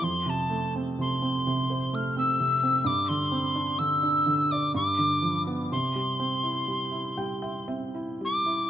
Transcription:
<<
  \new Staff \with { instrumentName = "Tin whistle" } { \time 3/4 \key c \major \tempo 4 = 62 c'''16 a''8 r16 c'''4 f'''16 e'''8. | d'''16 c'''8. e'''8. d'''16 d'''8. r16 | c'''2 r8 d'''8 | }
  \new Staff \with { instrumentName = "Felt piano" } { \time 3/4 \key c \major r2. | r2. | r4. g''16 e''16 e''4 | }
  \new Staff \with { instrumentName = "Felt piano" } { \time 3/4 \key c \major f,16 c16 a16 c'16 c16 c'16 c16 c''16 a16 c'16 c16 c'16 | g,16 d16 c'16 d'16 d16 d'16 d16 d''16 g,16 d16 f16 b16 | c16 g16 c'16 e'16 g16 e'16 g16 g''16 c'16 e'16 g16 e'16 | }
>>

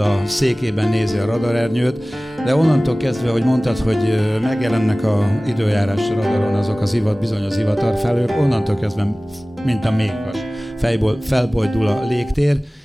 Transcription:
\new Staff \with { instrumentName = "Nylon-string guitar" } { \time 4/4 \key d \dorian \tempo 4 = 117 << { f'4. f'4 c'4. | r8 c'8 f'4. c'4 f'8 | r8 c'8 f'4. c'4 f'8 | <d b d' g'>2~ <d b d' g'>8 d'8 g'4 |
g'2~ g'8 c'4. | e'2~ e'8 c'8 g'4 | } \\ { d2 a2 | d4 a4 a,4 a4 | d4 a4 a,4 a4 | g,1 |
f,2. a,8 b,8 | c1 | } >> }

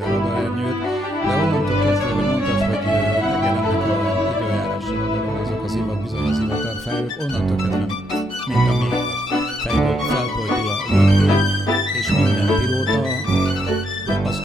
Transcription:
<<
  \new Staff \with { instrumentName = "Violin section" } { \time 3/4 \key e \minor \tempo 4 = 150 b''8 r2 r8 | \key d \major e'''16 d'''16 e'''16 d'''16 e'''16 d'''16 e'''16 d'''16 e'''16 d'''16 e'''16 d'''16 | e'''16 cis'''16 e'''16 cis'''16 e'''16 cis'''16 e'''16 cis'''16 e'''16 cis'''16 e'''16 cis'''16 | fis'''16 d'''16 fis'''16 d'''16 fis'''16 d'''16 fis'''16 d'''16 g''16 b''16 g''16 b''16 |
e'''16 cis'''16 e'''16 cis'''16 e'''16 cis'''16 e'''16 cis'''16 e'''16 cis'''16 e'''16 cis'''16 | d'''8 fis'''16 e'''16 fis'''4 g'''8 a'''16 g'''16 | fis'''8. e'''8. d'''8 e'''8 fis'''16 d'''16 | b''8 d'''16 cis'''16 d'''4 e'''8 fis'''16 e'''16 |
d'''8. cis'''8. b''8 cis'''8 d'''16 b''16 | e'''8 g'''16 fis'''16 g'''4 a'''8 b'''8 | e'''8 g'''16 fis'''16 g'''4 a'''8 b'''8 | d'''8 fis'''16 e'''16 fis'''8 a'''8 g'''8 e'''8 | }
  \new Staff \with { instrumentName = "Violin section" } { \time 3/4 \key e \minor g'8. fis'8. e'8 fis'8 g'16 e'16 | \key d \major g'8 b'16 a'16 b'8 d''8 cis''8 d''8 | cis''8 e''16 d''16 e''4 fis''8 g''8 | a'8 cis''16 b'16 cis''8. d''16 cis''8 b'8 |
b'4 a'4 r4 | r4 <fis' fis''>4 <fis' fis''>4 | r4 <fis' fis''>4 <fis' fis''>4 | r4 <fis' fis''>4 <fis' fis''>4 |
r4 <fis' fis''>4 <fis' fis''>4 | r4 <g' e''>4 <g' e''>4 | r4 <a' cis''>4 <a' cis''>4 | r4 <a' d''>4 <b' e''>4 | }
  \new Staff \with { instrumentName = "Viola section" } { \time 3/4 \key e \minor e'4 b4 d'4 | \key d \major e'4 d'2 | cis'2 e'4~ | e'2. |
e'2~ e'8 r8 | r4 <a d'>4 <a d'>4 | r4 <a d'>4 <a d'>4 | r4 <b d'>4 <b d'>4 |
r4 <b d'>4 <b d'>4 | r4 <b e'>4 <b e'>4 | r4 <a e'>4 <a e'>4 | r4 <a fis'>4 <g e'>4 | }
  \new Staff \with { instrumentName = "Cello section" } { \clef bass \time 3/4 \key e \minor g,4 r2 | \key d \major g,4 g,4 g,4 | g,4 g,4 g,4 | fis,4 fis,4 g,4 |
a,4 cis8 b,8 a,8 g,8 | d,4 r2 | fis,4 r2 | b,4 r2 |
d4 r2 | g,4 r2 | g,4 r2 | fis,4 r4 g,4 | }
  \new Staff \with { instrumentName = "Double bass section" } { \clef bass \time 3/4 \key e \minor g,,4 r2 | \key d \major g,,4 g,,4 g,,4 | g,,4 g,,4 g,,4 | fis,,4 fis,,4 g,,4 |
a,,4 a,,4 a,,4 | d,4 r2 | fis,,4 r2 | b,,4 r2 |
d,4 r2 | g,,4 r2 | g,,4 r2 | fis,,4 r4 g,,4 | }
>>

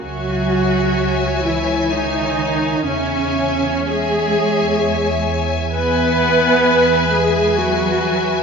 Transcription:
<<
  \new Staff \with { instrumentName = "Violin section" } { \time 3/4 \key cis \minor \tempo 4 = 64 gis''2. | gis''4 gis''2 | gis''2. | }
  \new Staff \with { instrumentName = "Violin section" } { \time 3/4 \key cis \minor <cis'' e''>2. | <cis'' e''>4 <cis'' e''>2 | <b' e''>2. | }
  \new Staff \with { instrumentName = "Viola section" } { \time 3/4 \key cis \minor fis'4. e'8 dis'4 | cis'4 gis'4. r8 | b'4. gis'8 fis'4 | }
  \new Staff \with { instrumentName = "Cello section" } { \clef bass \time 3/4 \key cis \minor fis4. e8 dis4 | cis4 gis4. r8 | b4. gis8 fis4 | }
  \new Staff \with { instrumentName = "Double bass section" } { \clef bass \time 3/4 \key cis \minor cis,2. | e,2.~ | e,2. | }
>>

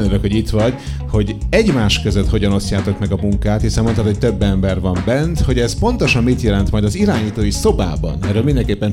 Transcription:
<<
  \new Staff \with { instrumentName = "Clean electric guitar" } { \time 4/4 \key dis \phrygian \tempo 4 = 110 cis'16 r16 b16 r8 cis'16 r16 b16 r16 cis'16 r16 cis'16 r8 ais16 gis16 | dis'16 r8 ais16 r16 cis'16 r16 ais16 gis16 r8 ais16 r16 cis'16 r16 cis'16 | cis'16 r16 b16 r8 cis'16 r16 b16 r16 cis'16 r16 cis'16 r8 ais16 gis16 | dis'16 r8 cis'16 r16 ais16 r16 cis'16 dis'16 r8 ais16 r16 cis'16 r16 ais16 | }
  \new Staff \with { instrumentName = "Fingered electric bass" } { \clef bass \time 4/4 \key dis \phrygian cis,8. b,,8 r16 cis,8 gis,,8 b,,8 r16 cis,16 dis,16 d,16 | dis,8. fis,8 r16 dis,8. r16 dis,8 fis,8 bis,,8 | cis,8. b,,8 r16 cis,8 gis,,8 b,,8 r16 cis,16 dis,16 d,16 | dis,8. fis,8 r16 dis,8. r16 dis,8 fis,8 bis,,8 | }
  \new DrumStaff \with { instrumentName = "Drums" } \drummode { \time 4/4 <hh bd>8 hh8 <hc hh sn>8 hh8 <hh bd>16 hh16 <hh bd>8 <hc hh sn>8 hh16 <hh bd>16 | <hh bd>8 hh8 <hc hh sn>8 hh8 <hh bd>16 hh16 <hh bd>8 <hc hh sn>8 hh16 hh16 | <hh bd>8 hh8 <hc hh sn>8 hh8 <hh bd>16 hh16 <hh bd>8 <hc hh sn>8 hh16 <hh bd>16 | <hh bd>8 hh8 <hc hh sn>8 <hh bd>8 <hh bd>16 hh16 <hh bd>8 <hc hh sn>8 <hh bd>16 hh16 | }
>>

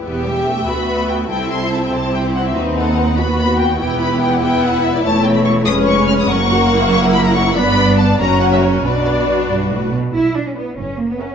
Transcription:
<<
  \new Staff \with { instrumentName = "Violin section" } { \time 6/8 \key e \minor \tempo 4. = 95 r8 g''4 b''8 b''8 g''8 | g''8 c'''8 a''16 g''16 a''8 g''8 fis''16 e''16 | r8 fis''4 b''8 b''8 g''8 | g''8 b''8 g''16 fis''16 g''8 fis''8 e''16 d''16 |
\key b \minor a''8 g''16 b''16 cis'''8 dis'''8 cis'''8 eis'''16 dis'''16 | cis'''4. cis'''8 b''16 ais''16 cis'''8 | b''4 a''8 ais''8 fis''16 e''16 cis''8 | d''4. r4. |
r4 d''8 r4 fis''8 | }
  \new Staff \with { instrumentName = "Violin section" } { \time 6/8 \key e \minor << { e''2. | e''4. c''4. | b'2. | b'4. e''4. |
\key b \minor cis''4. cis''4. | fis''2. | d''4. cis''4. | b'2~ b'8 r8 |
r4 b'8 r4 e''8 | } \\ { g'4. b'4. | a'4. g'4. | fis'8 a'8 b'8 fis'4. | g'4. b'4. |
cis''4. b'4. | ais'4. ais'4. | d''4. ais'4. | b'2~ b'8 r8 |
r2. | } >> }
  \new Staff \with { instrumentName = "Viola section" } { \time 6/8 \key e \minor << { g'4. fis'4. | e'4. e'4. | dis'4. fis'4. | e'2.~ |
\key b \minor e'4. cis'4. | cis'8 fis'8 e'2 | d'4. fis'4. | fis'2~ fis'8 r8 |
r2. | } \\ { b8 g8 a8 b4. | c'2.~ | c'4. b4. | b4. b4. |
a4. gis4. | ais2. | b4. cis'4. | d'2~ d'8 r8 |
r4 b'8 r4 ais'8 | } >> }
  \new Staff \with { instrumentName = "Cello section" } { \clef bass \time 6/8 \key e \minor e,4. d,4. | c,4. c,4. | dis,2. | e,2. |
\key b \minor e,4. eis,4. | fis,2. | g,4. fis,4. | b,4. g,8 a,8 b,8 |
e'8 d'16 cis'16 b8 cis'8 ais16 b16 cis'8 | }
  \new Staff \with { instrumentName = "Double bass section" } { \clef bass \time 6/8 \key e \minor e,,4. d,4. | c,4. c,4. | dis,2. | e,,2. |
\key b \minor e,,4. eis,,4. | fis,,2. | g,,4. fis,,4. | b,,2~ b,,8 r8 |
b,,4. fis,,4. | }
>>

